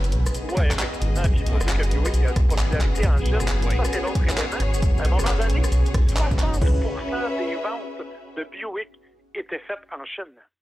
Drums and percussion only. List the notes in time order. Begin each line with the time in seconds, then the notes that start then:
0.04 closed hi-hat, maracas
0.12 open hi-hat
0.26 cross-stick, closed hi-hat, maracas
0.34 closed hi-hat, maracas
0.49 cross-stick, maracas
0.57 kick, open hi-hat
0.71 clap, closed hi-hat, maracas
0.79 clap, closed hi-hat, maracas
0.94 maracas
1.02 open hi-hat
1.16 maracas
1.24 kick, closed hi-hat, maracas
1.37 maracas
1.46 open hi-hat
1.61 cross-stick, maracas
1.69 clap, closed hi-hat, maracas
1.83 closed hi-hat, maracas
1.91 open hi-hat
2.05 cross-stick, closed hi-hat, maracas
2.14 closed hi-hat, maracas
2.28 maracas
2.36 kick, cross-stick, open hi-hat
2.50 closed hi-hat, maracas
2.59 clap, closed hi-hat, maracas
2.72 kick, maracas
2.81 clap, open hi-hat
2.95 maracas
3.03 kick, closed hi-hat, maracas
3.17 maracas
3.26 open hi-hat
3.40 cross-stick, maracas
3.48 clap, closed hi-hat, maracas
3.62 closed hi-hat, maracas
3.70 open hi-hat
3.85 cross-stick, closed hi-hat, maracas
3.93 closed hi-hat, maracas
4.07 cross-stick, maracas
4.15 kick, open hi-hat
4.30 clap, closed hi-hat, maracas
4.38 clap, closed hi-hat, maracas
4.51 maracas
4.60 open hi-hat
4.74 maracas
4.82 kick, closed hi-hat, maracas
4.97 maracas
5.05 open hi-hat
5.19 cross-stick, maracas
5.27 clap, closed hi-hat, maracas
5.42 closed hi-hat, maracas
5.50 open hi-hat
5.64 cross-stick, closed hi-hat, maracas
5.72 closed hi-hat, maracas
5.86 open hi-hat, maracas
5.94 kick, cross-stick, open hi-hat
6.09 closed hi-hat, maracas
6.17 clap, closed hi-hat, maracas
6.31 kick, maracas
6.39 clap, open hi-hat
6.54 maracas
6.61 kick, crash